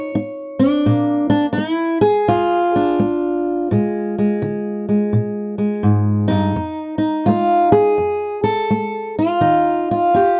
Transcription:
Already playing: D#4 C#5
0.15 D#4
0.59 D4
0.86 A#2 A#3
1.30 D4
1.53 D#4
1.58 A#3
1.71 E4
2.01 G#4
2.28 F2 F4
2.76 D4
2.99 A#3
3.71 A#2 G#3
4.18 G#3
4.42 D3
4.89 G#3
5.13 A#2
5.58 G#3
5.83 G#2
6.28 G2 D#4
6.56 F2
6.98 D#4
7.26 A3 F4
7.72 G#4
7.98 F2
8.44 A4
8.70 A3
9.19 F4
9.41 D#3 D#4
9.91 F4
10.14 D#4 G4

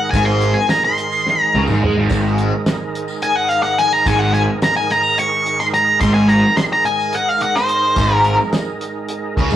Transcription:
Already playing: G#2 D#3 G#3 D#4 A#4 F#5
0.11 G#1 G#2 G#5, kick, closed hi-hat, tambourine
0.25 C6
0.41 closed hi-hat
0.54 G#5, tambourine
0.69 A#5, snare, closed hi-hat, tambourine
0.85 C6
0.98 closed hi-hat, tambourine
1.12 tambourine
1.27 snare
1.43 A#5
1.54 C#2 C#3, high tom, tambourine
1.67 G#1 G#2, mid tom, tambourine
1.82 G#2 G#3, mid tom
1.97 G#1 G#2
2.10 G#1 G#2 D#3, kick, closed hi-hat, tambourine
2.38 closed hi-hat
2.66 snare, closed hi-hat, tambourine
2.95 closed hi-hat
3.08 tambourine
3.22 G#5, closed hi-hat
3.36 F#5
3.49 F5, closed hi-hat
3.63 F#5, tambourine
3.79 G#5, snare, closed hi-hat
3.93 A#5
4.06 G#1 G#2 G#5, kick, closed hi-hat, tambourine
4.19 F#5
4.34 G#5, closed hi-hat
4.62 A#5, snare, closed hi-hat, tambourine
4.77 G#5
4.90 A#5, snare, closed hi-hat
5.03 tambourine
5.18 C#6, closed hi-hat
5.46 closed hi-hat
5.60 C6, tambourine
5.74 A#5, closed hi-hat
6.01 G#1 G#2 C6, kick, closed hi-hat, tambourine
6.14 G#5
6.28 A#5, closed hi-hat
6.57 C6, snare, closed hi-hat, tambourine
6.73 A#5
6.85 G#5, closed hi-hat
7.00 tambourine
7.13 F#5, closed hi-hat
7.29 F5
7.41 F#5, closed hi-hat
7.56 C5, tambourine
7.69 closed hi-hat
7.96 G#1 G#2, kick, closed hi-hat, tambourine
8.14 A#4
8.24 closed hi-hat
8.40 tambourine
8.53 snare, closed hi-hat, tambourine
8.81 closed hi-hat, tambourine
9.08 closed hi-hat
9.37 C#2 C#3, kick, snare, closed hi-hat, tambourine
9.50 G#1 G#2, tambourine

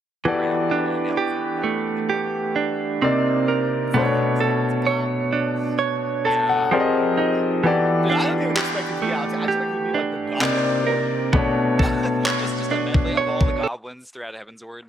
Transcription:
0.25 E3 B3 F#4 G4 A4 D5
0.71 D4
1.17 G4
1.64 A3
2.09 G4
2.56 D4
3.02 C3 A#3 C4 D#4 D5
3.48 A#4
3.94 B2 A3 B3 D4 C5
4.03 C#5
4.40 A4
4.87 C#5
5.33 D4
5.79 C#5
6.25 A4 A5
6.49 F#5
6.71 F3 C4 G4 G#4 A#4 D5
6.80 D#5
7.17 D#4 D#5
7.63 E3 B3 F#4 G4 A4 D5
8.10 D4
8.56 G4, clap
9.02 A3
9.48 G4
9.94 D4
10.40 C3 A#3 C4 D#4 D5, clap
10.87 A#4
11.33 B2 A3 B3 D4 C#5, kick
11.79 A4, kick
12.25 C#5, clap
12.71 D4
12.94 kick
13.17 C#5
13.41 kick
13.63 A4

